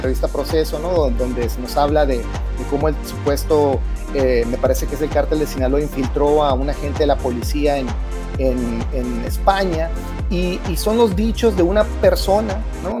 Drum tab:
CC |x---------------|----------------|----------------|----------------|
HH |xxoxxxoxxxoxxxox|xxoxxxoxxxoxxxox|xxoxxxoxxxoxxxox|xxoxxxoxxxoxxxox|
CP |----x-------x---|----x-------x---|----x-------x---|----x-------x---|
BD |o---o---o---o---|o---o---o---o---|o---o---o---o---|o---o---o---o---|

CC |----------------|----------------|----------------|
HH |xxoxxxoxxxoxxxox|xxoxxxoxxxoxxxox|xxoxxxoxxxoxxxox|
CP |----x-------x---|----x-------x---|----x-------x---|
BD |o---o---o---o---|o---o---o---o---|o---o---o---o---|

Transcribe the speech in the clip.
revista Proceso, ¿no? Donde se nos habla de, de cómo el supuesto, me parece que es el cártel de Sinaloa, infiltró a un agente de la policía en, en, en España y, son los dichos de una persona, ¿no?